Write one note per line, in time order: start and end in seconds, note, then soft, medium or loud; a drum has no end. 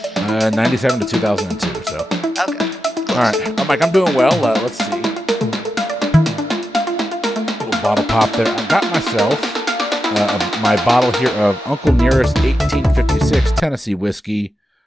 0.04 0.10 D5 medium
0.04 closed hi-hat soft
0.16 0.20 D4 loud
0.16 kick loud
0.16 snare medium
0.16 closed hi-hat medium
0.28 0.38 E4 loud
0.28 closed hi-hat soft
0.41 open hi-hat loud
0.53 0.59 D4 medium
0.53 closed hi-hat soft
0.65 0.75 E4 loud
0.65 kick loud
0.65 snare medium
0.65 closed hi-hat medium
0.77 closed hi-hat soft
0.89 0.96 E5 loud
0.89 open hi-hat loud
1.02 1.08 E4 medium
1.02 closed hi-hat soft
1.14 1.18 E4 loud
1.14 kick loud
1.14 snare medium
1.14 closed hi-hat medium
1.26 1.35 E4 medium
1.26 closed hi-hat soft
1.38 1.42 A4 loud
1.38 open hi-hat loud
1.50 1.54 A3 medium
1.50 closed hi-hat soft
1.63 kick loud
1.63 snare medium
1.63 closed hi-hat medium
1.75 1.79 A4 medium
1.75 closed hi-hat soft
1.87 1.93 E5 loud
1.87 open hi-hat loud
1.99 2.06 D5 medium
1.99 closed hi-hat soft
2.11 2.15 D4 loud
2.11 kick loud
2.11 snare medium
2.11 closed hi-hat medium
2.23 2.33 E4 loud
2.23 closed hi-hat soft
2.36 open hi-hat loud
2.48 2.54 D4 medium
2.48 closed hi-hat soft
2.60 2.70 E4 loud
2.60 kick loud
2.60 snare medium
2.60 closed hi-hat medium
2.72 closed hi-hat soft
2.84 2.91 E5 loud
2.84 open hi-hat loud
2.97 3.03 E4 medium
2.97 closed hi-hat soft
3.09 3.13 E4 loud
3.09 kick loud
3.09 snare medium
3.09 closed hi-hat medium
3.21 3.31 E4 medium
3.21 closed hi-hat soft
3.33 3.37 A4 loud
3.33 open hi-hat loud
3.46 3.49 A3 medium
3.46 closed hi-hat soft
3.58 kick loud
3.58 snare medium
3.58 closed hi-hat medium
3.70 3.74 A4 medium
3.70 closed hi-hat soft
3.82 3.89 E5 loud
3.82 open hi-hat loud
3.94 4.01 D5 medium
3.94 closed hi-hat soft
4.06 4.10 D4 loud
4.06 kick loud
4.06 snare medium
4.06 closed hi-hat medium
4.19 4.28 E4 loud
4.19 closed hi-hat soft
4.31 snare medium
4.31 open hi-hat loud
4.31 mid tom medium
4.43 4.49 D4 medium
4.43 closed hi-hat soft
4.55 4.65 F4 loud
4.55 kick loud
4.55 snare medium
4.55 closed hi-hat medium
4.68 closed hi-hat soft
4.80 4.86 F5 loud
4.80 snare medium
4.80 open hi-hat loud
4.92 4.98 F4 medium
4.92 closed hi-hat soft
5.04 5.08 E4 loud
5.04 kick loud
5.04 snare medium
5.04 closed hi-hat medium
5.16 5.26 F4 medium
5.16 closed hi-hat soft
5.29 5.32 A#4 loud
5.29 snare medium
5.29 open hi-hat loud
5.41 5.45 A3 medium
5.41 closed hi-hat soft
5.41 mid tom medium
5.53 kick loud
5.53 snare medium
5.53 closed hi-hat medium
5.65 5.69 A4 medium
5.65 closed hi-hat soft
5.77 5.84 F5 loud
5.77 snare medium
5.77 open hi-hat loud
5.90 5.96 D5 medium
5.90 closed hi-hat soft
6.01 6.05 D4 loud
6.01 kick loud
6.01 snare medium
6.01 closed hi-hat medium
6.14 6.23 E4 loud
6.14 closed hi-hat soft
6.26 snare medium
6.26 open hi-hat loud
6.26 mid tom medium
6.38 6.45 D4 medium
6.38 closed hi-hat soft
6.50 6.60 F4 loud
6.50 kick loud
6.50 snare medium
6.50 closed hi-hat medium
6.63 closed hi-hat soft
6.75 6.81 F5 loud
6.75 snare medium
6.75 open hi-hat loud
6.87 6.93 F4 medium
6.87 closed hi-hat soft
6.99 7.03 E4 loud
6.99 kick loud
6.99 snare medium
6.99 closed hi-hat medium
7.11 7.21 F4 medium
7.11 closed hi-hat soft
7.24 7.27 A#4 loud
7.24 snare medium
7.24 open hi-hat loud
7.36 7.40 A3 medium
7.36 closed hi-hat soft
7.48 kick loud
7.48 snare medium
7.48 closed hi-hat medium
7.60 7.64 A4 medium
7.60 closed hi-hat soft
7.60 mid tom loud
7.72 7.79 F5 loud
7.72 snare medium
7.72 open hi-hat loud
7.85 7.91 D5 medium
7.85 closed hi-hat soft
7.97 8.01 D4 loud
7.97 kick loud
7.97 snare medium
7.97 closed hi-hat medium
8.09 8.18 E4 loud
8.09 snare medium
8.09 closed hi-hat soft
8.21 snare medium
8.21 open hi-hat loud
8.21 mid tom medium
8.33 8.40 D4 medium
8.33 snare medium
8.33 closed hi-hat soft
8.45 8.55 F4 loud
8.45 kick loud
8.45 snare medium
8.45 closed hi-hat medium
8.58 snare medium
8.58 closed hi-hat soft
8.70 8.76 F5 loud
8.70 snare medium
8.70 open hi-hat loud
8.82 8.88 F4 medium
8.82 snare medium
8.82 closed hi-hat soft
8.94 8.98 E4 loud
8.94 kick loud
8.94 snare loud
8.94 closed hi-hat medium
9.06 9.16 F4 medium
9.06 snare medium
9.06 closed hi-hat soft
9.19 9.22 A#4 loud
9.19 snare medium
9.19 open hi-hat loud
9.31 9.35 A3 medium
9.31 snare medium
9.31 closed hi-hat soft
9.31 mid tom medium
9.43 kick loud
9.43 snare loud
9.43 closed hi-hat medium
9.55 9.59 A4 medium
9.55 snare medium
9.55 closed hi-hat soft
9.67 9.74 F5 loud
9.67 snare loud
9.67 open hi-hat loud
9.80 9.86 D5 medium
9.80 snare medium
9.80 closed hi-hat soft
9.92 9.96 D4 loud
9.92 kick loud
9.92 snare loud
9.92 closed hi-hat medium
10.04 10.14 E4 loud
10.04 snare medium
10.04 closed hi-hat soft
10.16 snare loud
10.16 open hi-hat loud
10.16 mid tom medium
10.28 10.35 D4 medium
10.28 snare medium
10.28 closed hi-hat soft
10.40 10.50 F4 loud
10.40 kick loud
10.40 snare loud
10.40 closed hi-hat medium
10.53 snare medium
10.53 closed hi-hat soft
10.65 10.71 F5 loud
10.65 snare loud
10.65 open hi-hat loud
10.77 10.84 F4 medium
10.77 snare loud
10.77 closed hi-hat soft
10.89 10.93 E4 loud
10.89 kick loud
10.89 snare loud
10.89 closed hi-hat medium
11.02 11.11 F4 medium
11.02 snare medium
11.02 closed hi-hat soft
11.14 11.18 A#4 loud
11.14 snare loud
11.14 open hi-hat loud
11.14 mid tom medium
11.26 11.30 A3 medium
11.26 snare medium
11.26 closed hi-hat soft
11.87 11.95 D2 loud
11.87 11.91 D4 loud
11.87 kick loud
11.87 closed hi-hat soft
11.99 12.09 E4 loud
11.99 closed hi-hat soft
12.11 12.20 D2 loud
12.11 open hi-hat loud
12.11 mid tom medium
12.24 12.32 D2 medium
12.24 12.30 D4 medium
12.24 closed hi-hat soft
12.36 12.44 D2 loud
12.36 12.45 E4 loud
12.36 kick loud
12.36 snare loud
12.36 closed hi-hat soft
12.48 closed hi-hat soft
12.60 12.68 D2 loud
12.60 12.67 E5 loud
12.60 open hi-hat loud
12.72 12.81 D2 medium
12.72 12.79 E4 medium
12.72 closed hi-hat soft
12.84 12.93 D2 loud
12.84 12.88 E4 loud
12.84 kick loud
12.84 closed hi-hat soft
12.97 13.06 E4 medium
12.97 closed hi-hat soft
13.09 13.17 D2 medium
13.09 13.13 A4 loud
13.09 open hi-hat loud
13.21 13.29 D2 medium
13.21 13.25 A3 medium
13.21 closed hi-hat soft
13.21 mid tom medium
13.33 13.42 D2 loud
13.33 kick loud
13.33 snare loud
13.33 closed hi-hat soft
13.46 13.49 A4 medium
13.46 closed hi-hat soft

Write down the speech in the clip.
Uh, 97 to 2002. So, okay, close. all right. Uh, Mike, I'm doing well. Uh, let's see. Little bottle pop there. I got myself uh, my bottle here of Uncle Nearest 1856 Tennessee whiskey.